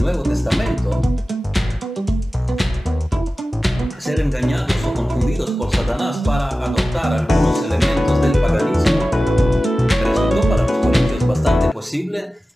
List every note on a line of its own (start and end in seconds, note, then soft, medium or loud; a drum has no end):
0.14 closed hi-hat soft
0.25 0.46 B1 loud
0.25 0.35 D4 medium
0.25 closed hi-hat medium
0.40 closed hi-hat soft
0.51 0.72 A1 medium
0.51 kick loud
0.51 snare loud
0.51 clap medium
0.51 closed hi-hat medium
0.66 0.74 E4 medium
0.66 closed hi-hat soft
0.77 1.09 B1 loud
0.77 muted clean electric guitar stroke soft
0.77 closed hi-hat medium
0.92 1.00 E4 medium
0.92 closed hi-hat soft
1.03 1.13 B3 medium
1.03 kick loud
1.03 closed hi-hat medium
1.18 muted clean electric guitar stroke soft
1.18 closed hi-hat soft
1.29 1.40 A3 medium
1.29 closed hi-hat medium
1.44 1.53 G1 medium
1.44 closed hi-hat soft
1.55 1.76 A1 medium
1.55 muted clean electric guitar stroke soft
1.55 kick loud
1.55 snare loud
1.55 clap medium
1.55 closed hi-hat loud
1.70 closed hi-hat medium
1.81 1.92 B3 medium
1.81 closed hi-hat medium
1.96 2.04 G3 medium
1.96 closed hi-hat medium
2.07 2.18 A3 medium
2.07 kick loud
2.07 closed hi-hat medium
2.22 closed hi-hat soft
2.33 2.55 B1 medium
2.33 muted clean electric guitar stroke soft
2.33 closed hi-hat medium
2.48 2.56 B3 medium
2.48 closed hi-hat soft
2.59 2.80 B1 medium
2.59 kick loud
2.59 snare loud
2.59 clap medium
2.59 closed hi-hat medium
2.74 closed hi-hat medium
2.86 3.06 D#2 loud
2.86 2.96 B3 medium
2.86 closed hi-hat medium
3.01 closed hi-hat medium
3.12 3.24 E1 loud
3.12 3.22 E4 medium
3.12 kick loud
3.12 closed hi-hat medium
3.26 muted clean electric guitar stroke soft
3.26 closed hi-hat soft
3.38 3.48 D4 medium
3.38 closed hi-hat medium
3.53 3.62 A1 medium
3.53 closed hi-hat soft
3.64 3.85 B1 medium
3.64 kick loud
3.64 snare loud
3.64 clap medium
3.64 closed hi-hat loud
3.79 3.87 B3 medium
3.79 closed hi-hat soft
3.91 muted clean electric guitar stroke soft
3.91 closed hi-hat medium
4.05 4.13 B3 medium
4.05 closed hi-hat soft
4.17 kick loud
4.17 closed hi-hat medium
4.32 closed hi-hat soft
4.42 4.63 B1 loud
4.42 4.53 D4 medium
4.42 closed hi-hat medium
4.58 closed hi-hat soft
4.69 4.89 A1 medium
4.69 kick medium
4.69 snare loud
4.69 clap medium
4.69 closed hi-hat medium
4.84 4.91 E4 medium
4.84 closed hi-hat medium
4.95 5.27 B1 loud
4.95 muted clean electric guitar stroke soft
4.95 closed hi-hat medium
5.10 5.18 E4 medium
5.10 closed hi-hat soft
5.21 5.31 B3 medium
5.21 kick loud
5.21 closed hi-hat medium
5.35 muted clean electric guitar stroke soft
5.35 closed hi-hat soft
5.47 5.57 A3 medium
5.47 closed hi-hat medium
5.62 5.71 G1 medium
5.62 closed hi-hat soft
5.73 5.93 A1 medium
5.73 muted clean electric guitar stroke soft
5.73 kick loud
5.73 snare loud
5.73 clap medium
5.73 closed hi-hat loud
5.88 closed hi-hat soft
5.99 6.09 B3 medium
5.99 closed hi-hat medium
6.14 6.22 G3 medium
6.14 closed hi-hat medium
6.25 6.35 A3 medium
6.25 kick loud
6.25 closed hi-hat medium
6.40 closed hi-hat soft
6.51 6.72 B1 loud
6.51 muted clean electric guitar stroke soft
6.51 closed hi-hat medium
6.66 6.74 B3 medium
6.66 closed hi-hat soft
6.77 6.98 B1 medium
6.77 kick medium
6.77 snare loud
6.77 clap medium
6.77 closed hi-hat medium
6.92 closed hi-hat medium
7.03 7.24 D#2 medium
7.03 7.13 B3 medium
7.03 closed hi-hat medium
7.18 closed hi-hat medium
7.29 7.50 E2 loud
7.29 9.10 E3 medium
7.29 7.59 A3 loud
7.29 11.72 B3 medium
7.29 7.59 D4 medium
7.29 9.10 D4 medium
7.29 7.59 E4 loud
7.29 7.40 E4 loud
7.29 9.10 F#4 medium
7.29 7.59 F#4 medium
7.29 9.10 A4 medium
7.29 7.59 B4 loud
7.29 kick loud
7.29 closed hi-hat medium
7.29 crash loud
7.44 muted clean electric guitar stroke soft
7.44 closed hi-hat medium
7.55 7.66 D4 medium
7.55 closed hi-hat loud
7.70 7.79 E2 loud
7.70 closed hi-hat medium
7.82 8.30 C#5 medium
7.82 kick loud
7.82 snare loud
7.82 clap medium
7.82 closed hi-hat loud
7.96 8.25 A3 medium
7.96 8.04 B3 medium
7.96 8.25 D4 medium
7.96 8.25 E4 medium
7.96 8.26 F#4 medium
7.96 8.26 B4 loud
7.96 closed hi-hat medium
8.07 8.28 D2 loud
8.07 muted clean electric guitar stroke soft
8.07 closed hi-hat medium
8.23 8.31 B3 medium
8.23 closed hi-hat medium
8.34 8.55 B4 loud
8.34 kick loud
8.34 closed hi-hat medium
8.48 8.57 E2 loud
8.48 closed hi-hat medium
8.54 8.62 G#4 medium
8.59 8.96 A3 medium
8.59 8.96 D4 medium
8.59 8.70 D4 medium
8.59 8.96 E4 medium
8.59 8.96 F#4 medium
8.59 8.85 A4 medium
8.59 8.96 B4 medium
8.59 closed hi-hat medium
8.74 8.83 E2 medium
8.74 closed hi-hat medium
8.86 8.97 E3 loud
8.86 9.14 C#5 medium
8.86 kick loud
8.86 snare loud
8.86 clap medium
8.86 closed hi-hat medium
9.00 9.09 E4 medium
9.00 closed hi-hat medium
9.12 9.24 B1 loud
9.12 9.86 A3 medium
9.12 11.45 A3 medium
9.12 9.86 C#4 medium
9.12 9.86 E4 medium
9.12 11.45 E4 loud
9.12 9.86 F#4 medium
9.12 9.67 B4 loud
9.12 9.86 B4 loud
9.12 muted clean electric guitar stroke soft
9.12 closed hi-hat medium
9.27 9.39 A1 medium
9.27 9.35 E4 medium
9.27 closed hi-hat medium
9.38 9.59 B1 loud
9.38 9.48 B3 loud
9.38 kick loud
9.38 closed hi-hat medium
9.52 muted clean electric guitar stroke soft
9.52 closed hi-hat medium
9.64 9.74 A3 medium
9.64 9.93 A4 medium
9.64 closed hi-hat medium
9.78 9.88 B1 loud
9.78 closed hi-hat medium
9.90 10.18 C#5 loud
9.90 muted clean electric guitar stroke soft
9.90 kick loud
9.90 snare loud
9.90 clap loud
9.90 closed hi-hat loud
10.04 10.34 A3 medium
10.04 10.34 C#4 medium
10.04 10.34 E4 medium
10.04 10.34 F#4 medium
10.04 10.34 B4 medium
10.04 closed hi-hat soft
10.16 10.37 A1 loud
10.16 10.27 B3 medium
10.16 10.30 D#5 loud
10.16 closed hi-hat medium
10.31 10.39 G3 medium
10.31 11.17 C#5 loud
10.31 closed hi-hat medium
10.42 10.53 A3 medium
10.42 kick loud
10.42 closed hi-hat medium
10.57 10.66 B1 loud
10.57 closed hi-hat medium
10.68 11.05 A3 medium
10.68 11.05 C#4 medium
10.68 11.05 E4 medium
10.68 11.05 F#4 medium
10.68 11.05 B4 medium
10.68 muted clean electric guitar stroke soft
10.68 closed hi-hat medium
10.83 10.92 B1 loud
10.83 10.91 B3 medium
10.83 closed hi-hat soft
10.94 11.06 B2 loud
10.94 kick loud
10.94 snare loud
10.94 clap medium
10.94 closed hi-hat medium
11.09 closed hi-hat medium
11.20 11.32 B1 medium
11.20 11.31 B3 medium
11.20 closed hi-hat medium
11.35 11.44 D#2 medium
11.35 closed hi-hat medium
11.46 11.67 E2 loud
11.46 11.72 E3 medium
11.46 11.72 A3 loud
11.46 11.72 D4 medium
11.46 11.72 E4 loud
11.46 11.57 E4 medium
11.46 11.72 F#4 medium
11.46 11.72 A4 medium
11.46 11.72 B4 loud
11.46 kick loud
11.46 closed hi-hat medium
11.61 muted clean electric guitar stroke soft
11.61 closed hi-hat medium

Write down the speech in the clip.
Nuevo Testamento. Ser engañados o confundidos por Satanás para adoptar algunos elementos del paganismo resultó para los corintios bastante posible,